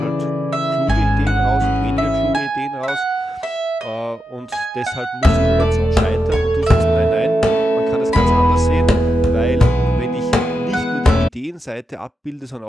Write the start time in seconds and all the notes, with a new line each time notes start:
Already playing: C#3 E3 E4 G#4 D5
0.52 E5
0.87 G#1 E3 C#4 E4 G#4 G#5
1.27 F#5
1.60 E3 C#4 E4 G#4
1.98 E5
2.35 G#5
2.83 E5
2.88 F#5
3.43 E5
3.81 D#5
4.52 G#5
4.87 F#5
5.23 E1 E3 A3 C#4 A4 E5, cajon bass, cajon slap
5.60 A4 D5, cajon slap
5.64 A3
5.79 cajon slap
5.97 cajon bass, cajon slap
6.32 C#5, cajon bass, cajon slap
6.63 D5 E5
6.70 E2 E3 A3 C#4 A4, cajon bass
7.06 cajon slap
7.43 E3 A3 C#4 A4, cajon slap
7.80 cajon slap
8.13 E1 E3 G#3 A#4 B5, cajon bass, cajon slap
8.17 B3 E4 G#4
8.29 B4
8.52 cajon slap
8.70 cajon slap
8.89 cajon bass, cajon slap
9.24 cajon bass, cajon slap
9.60 B1 G#3 B3 E4 G#4, cajon bass
9.97 cajon slap
10.33 G#3 B3 E4 G#4, cajon slap
10.70 F#5, cajon slap
11.05 E1 E3 A3 C#4 A4 C#5 E5, cajon bass, cajon slap